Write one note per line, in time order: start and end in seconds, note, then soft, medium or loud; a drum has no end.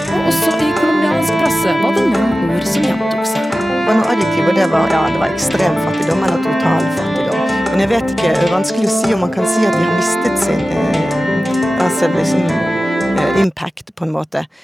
0.00 0.19 G1 loud
0.00 closed hi-hat soft
0.05 0.19 G3 medium
0.05 0.60 E4 loud
0.05 kick medium
0.05 closed hi-hat soft
0.08 closed hi-hat medium
0.25 0.39 A1 medium
0.25 0.31 C4 medium
0.42 0.53 A3 loud
0.42 closed hi-hat soft
0.42 struck metal soft
0.51 closed hi-hat medium
0.59 1.12 F4 loud
0.59 0.76 A4 medium
0.59 kick medium
0.59 closed hi-hat medium
0.76 0.88 D4 medium
0.76 cross-stick loud
0.76 closed hi-hat medium
0.94 1.05 G3 medium
1.11 1.39 A1 medium
1.11 1.18 C4 medium
1.11 2.16 E4 loud
1.28 1.39 A3 loud
1.28 closed hi-hat medium
1.45 1.60 A1 loud
1.45 1.62 A4 medium
1.45 kick medium
1.45 closed hi-hat medium
1.63 1.74 D4 medium
1.80 1.91 G3 medium
1.97 2.68 C2 medium
1.97 2.04 C4 medium
1.97 closed hi-hat medium
2.14 2.26 A3 loud
2.14 2.48 C4 loud
2.14 cross-stick loud
2.14 closed hi-hat medium
2.32 2.48 A4 medium
2.32 kick loud
2.49 3.54 A3 loud
2.49 2.60 D4 medium
2.66 2.94 G1 medium
2.66 2.77 G3 medium
2.66 closed hi-hat medium
2.75 struck metal medium
2.83 2.90 C4 medium
2.83 closed hi-hat medium
2.83 struck metal medium
3.01 3.12 A3 loud
3.18 3.34 A4 medium
3.27 closed hi-hat medium
3.35 3.46 D4 medium
3.35 closed hi-hat soft
3.35 struck metal medium
3.44 closed hi-hat soft
3.52 3.64 G3 medium
3.52 4.03 F4 loud
3.52 kick loud
3.52 cross-stick loud
3.52 closed hi-hat medium
3.61 closed hi-hat soft
3.69 3.76 C4 medium
3.87 3.98 A3 loud
4.04 4.69 E4 loud
4.04 4.20 A4 medium
4.04 closed hi-hat medium
4.21 4.35 A1 loud
4.21 4.32 D4 medium
4.21 closed hi-hat medium
4.38 4.50 G3 medium
4.56 4.62 C4 medium
4.64 closed hi-hat medium
4.73 5.43 C2 medium
4.73 4.84 A3 loud
4.73 5.24 E4 loud
4.90 5.07 A4 medium
4.90 cross-stick loud
4.90 closed hi-hat medium
5.07 5.19 D4 medium
5.07 kick loud
5.07 struck metal soft
5.23 5.36 G3 medium
5.23 5.33 F4 medium
5.32 5.42 E4 medium
5.41 5.70 G1 loud
5.41 5.49 C4 medium
5.41 5.52 D4 medium
5.41 kick medium
5.41 closed hi-hat medium
5.50 5.61 E4 medium
5.50 struck metal medium
5.59 5.70 A3 loud
5.59 6.11 D4 loud
5.59 closed hi-hat medium
5.76 5.91 A1 medium
5.76 5.93 A4 medium
5.94 6.05 D4 medium
5.94 struck metal soft
6.02 closed hi-hat medium
6.11 6.22 G3 medium
6.11 6.99 C4 loud
6.11 kick medium
6.11 closed hi-hat medium
6.28 6.35 C4 medium
6.28 cross-stick loud
6.28 closed hi-hat medium
6.45 6.57 A3 loud
6.63 6.91 A1 medium
6.63 6.79 A4 medium
6.80 6.91 D4 medium
6.80 closed hi-hat medium
6.97 7.11 A1 loud
6.97 7.08 G3 medium
6.97 7.31 D4 loud
6.97 kick medium
6.97 closed hi-hat medium
7.15 7.21 C4 medium
7.32 7.43 A3 loud
7.32 7.97 C4 medium
7.32 closed hi-hat soft
7.49 8.19 C2 medium
7.49 7.65 A4 medium
7.49 closed hi-hat soft
7.66 7.77 D4 medium
7.66 cross-stick loud
7.66 closed hi-hat medium
7.83 7.95 G3 medium
7.83 kick loud
8.01 8.07 C4 medium
8.18 8.46 G1 medium
8.18 8.29 A3 loud
8.18 closed hi-hat medium
8.18 struck metal medium
8.35 8.51 A4 medium
8.35 closed hi-hat medium
8.35 struck metal soft
8.41 struck metal soft
8.47 struck metal medium
8.52 8.64 D4 medium
8.70 8.81 A3 medium
8.70 closed hi-hat soft
8.78 closed hi-hat soft
8.84 8.98 A3 medium
8.84 closed hi-hat soft
8.87 closed hi-hat soft
8.90 closed hi-hat soft
8.95 closed hi-hat soft
9.01 9.11 G3 medium
9.01 cross-stick loud
9.01 closed hi-hat soft
9.04 kick loud
9.04 closed hi-hat medium
9.07 closed hi-hat medium
9.21 9.28 C4 medium
9.38 9.50 A3 medium
9.38 10.44 F4 loud
9.56 9.72 A3 medium
9.56 closed hi-hat medium
9.73 9.87 A1 loud
9.73 13.44 F3 medium
9.73 9.80 C4 medium
9.73 closed hi-hat medium
9.90 10.02 A3 medium
9.95 13.44 C4 medium
10.07 13.44 G4 medium
10.07 10.24 A4 medium
10.25 10.95 C2 medium
10.25 10.36 D4 medium
10.25 closed hi-hat soft
10.30 13.44 A4 medium
10.42 10.53 G3 medium
10.42 11.12 D4 loud
10.42 cross-stick loud
10.42 closed hi-hat medium
10.59 10.66 C4 medium
10.59 kick loud
10.59 struck metal soft
10.76 10.88 A3 loud
10.93 11.22 G1 loud
10.93 11.10 A4 medium
10.93 kick medium
10.93 closed hi-hat medium
10.93 struck metal medium
11.11 11.45 C4 loud
11.11 11.22 D4 medium
11.11 closed hi-hat medium
11.28 11.42 A1 medium
11.28 11.39 G3 medium
11.45 11.52 C4 medium
11.45 12.16 C4 loud
11.45 closed hi-hat soft
11.45 struck metal soft
11.54 closed hi-hat medium
11.62 11.74 A3 loud
11.62 kick medium
11.62 closed hi-hat soft
11.80 11.96 A4 medium
11.80 cross-stick loud
11.80 closed hi-hat medium
11.97 12.08 D4 medium
12.14 12.43 A1 medium
12.14 12.26 G3 medium
12.14 12.50 D4 loud
12.32 12.38 C4 medium
12.32 closed hi-hat soft
12.49 12.63 A1 loud
12.49 12.60 A3 loud
12.49 13.17 E4 loud
12.49 kick medium
12.49 closed hi-hat medium
12.66 12.82 A4 medium
12.83 12.95 D4 medium
13.01 13.44 C2 medium
13.01 13.12 G3 medium
13.01 closed hi-hat soft
13.18 13.25 C4 medium
13.18 13.44 F4 loud
13.18 cross-stick loud
13.18 closed hi-hat medium
13.35 13.44 A3 loud
13.35 kick loud